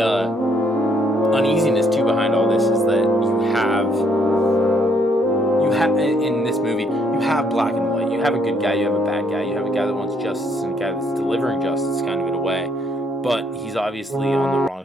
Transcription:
0.00 0.37 A#2 medium
0.00 0.39 A#3 medium
0.00 0.20 C#4 medium
0.37 2.00 A2 medium
0.37 0.78 C4 medium
0.37 1.12 F4 medium
0.77 1.17 C#4 medium
0.77 1.17 D#4 medium
1.15 1.70 D#4 medium
1.15 1.97 F4 medium
1.15 1.57 C#5 medium
1.56 1.98 C5 medium
1.96 2.81 A#2 medium
1.96 2.41 C#4 medium
1.96 3.62 F4 medium
1.96 2.78 C#5 medium
2.39 2.82 G#3 medium
2.79 3.61 G#2 medium
2.79 3.58 A#3 medium
2.79 3.18 C5 medium
3.18 3.60 A#4 medium
3.58 5.08 G2 medium
3.58 4.00 C4 medium
3.58 4.41 D#4 medium
3.58 5.24 G4 medium
3.99 5.26 A#3 medium
4.39 4.82 C5 medium
4.80 5.24 A#4 medium
5.22 6.06 G#2 medium
5.22 6.08 C4 medium
5.22 5.67 F4 medium
5.22 6.08 C5 medium
5.65 6.63 D#4 medium
6.06 6.62 C3 soft
6.06 6.91 D#4 medium
6.06 6.49 A#4 medium
6.47 6.91 G#4 medium
6.89 8.58 A#2 medium
6.89 7.71 C#4 medium
6.89 7.68 C#4 soft
6.89 7.45 F4 medium
7.71 8.26 C#4 soft
7.71 8.58 C#4 soft
7.71 8.10 C#5 medium
8.12 8.57 A#4 medium
8.55 9.47 G#2 soft
8.55 9.46 D#4 medium
8.55 10.40 D#4 soft
8.55 9.24 C5 medium
9.22 9.45 A#4 medium
9.44 10.40 C3 soft
9.44 10.39 C4 soft
9.44 10.16 G#4 medium
10.15 10.39 F#4 medium
10.38 13.73 C#3 soft
10.38 13.65 C#4 soft
10.38 13.16 F4 medium
10.38 13.73 F4 soft
14.11 14.68 C#3 medium
14.11 14.68 F4 medium
14.11 14.54 G#4 medium
14.53 14.68 F#4 medium

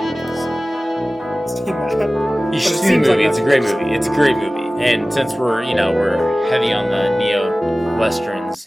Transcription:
0.00 0.59 E1 medium
0.00 0.14 E4 medium
0.00 0.11 E4 medium
0.09 0.16 D4 medium
0.15 1.43 E4 medium
0.15 1.39 E4 medium
0.23 0.30 B3 medium
0.23 0.31 E4 medium
0.36 0.71 G#3 medium
0.36 0.48 B3 medium
0.36 0.49 E4 medium
0.72 1.18 G#3 medium
0.72 0.84 B3 medium
0.72 0.85 E4 medium
0.97 1.11 B1 medium
1.19 1.42 G#1 medium
1.19 1.66 G#3 medium
1.19 1.32 B3 medium
1.19 1.32 E4 medium
1.45 1.66 B1 medium
1.67 1.89 D2 medium
1.67 1.96 G#3 medium
1.67 1.80 B3 medium
1.67 1.79 E4 medium
1.91 2.49 D2 loud
1.91 2.03 A4 loud
2.02 2.28 G#4 loud
2.14 2.21 A3 medium
2.14 2.21 D4 medium
2.27 2.62 F3 medium
2.27 2.40 A3 medium
2.27 2.40 C4 medium
2.27 2.40 A4 medium
2.38 2.63 E4 medium
2.62 3.09 F3 medium
2.62 2.76 A3 medium
2.62 2.76 E4 medium
2.62 2.82 F4 medium
2.83 3.55 A4 loud
2.88 3.44 A1 medium
3.10 3.57 F3 medium
3.10 3.22 A3 medium
3.10 3.23 D4 medium
3.53 3.80 G#4 medium
3.58 4.16 F3 medium
3.58 3.70 A3 medium
3.58 3.71 D4 medium
3.78 4.38 D2 medium
3.78 4.49 E4 medium
4.06 4.11 A3 medium
4.06 4.12 D4 medium
4.17 4.52 F3 medium
4.17 4.29 A3 medium
4.17 4.30 D4 medium
4.49 4.72 D4 medium
4.54 4.99 F3 medium
4.54 4.65 A3 medium
4.54 4.65 C4 medium
4.73 5.33 A1 medium
4.73 5.42 D4 medium
5.00 5.46 F3 medium
5.00 5.12 A3 medium
5.00 5.12 D4 medium
5.47 5.76 F3 medium
5.47 5.59 A3 medium
5.47 5.60 D4 medium
5.72 6.29 E2 loud
5.72 5.86 C5 loud
5.85 6.10 B4 loud
5.95 6.01 B3 medium
5.95 6.02 E4 medium
6.08 6.41 G#3 medium
6.08 6.20 B3 medium
6.08 6.20 D4 medium
6.08 6.21 C5 loud
6.20 6.46 G#4 loud
6.42 6.90 G#3 medium
6.42 6.55 B3 medium
6.42 6.55 E4 medium
6.42 6.69 A4 loud
6.65 7.23 B1 medium
6.65 7.40 B4 loud
6.91 7.37 G#3 medium
6.91 7.03 B3 medium
6.91 7.03 D4 medium
7.38 7.95 G#3 medium
7.38 7.50 B3 medium
7.38 7.50 E4 medium
7.38 7.61 A4 medium
7.61 8.19 E2 medium
7.61 8.29 F4 loud
7.85 7.91 B3 medium
7.85 7.91 D4 medium
7.96 8.31 G#3 medium
7.96 8.09 B3 medium
7.96 8.09 E4 medium
8.32 8.55 G#3 medium
8.32 8.44 B3 medium
8.32 8.45 E4 medium
8.32 8.55 E4 medium

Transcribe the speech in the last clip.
in because uh, I haven't seen that. You should see the seems like movie. it's a great movie. It's a great movie. And since we're you know we're heavy on the neo westerns,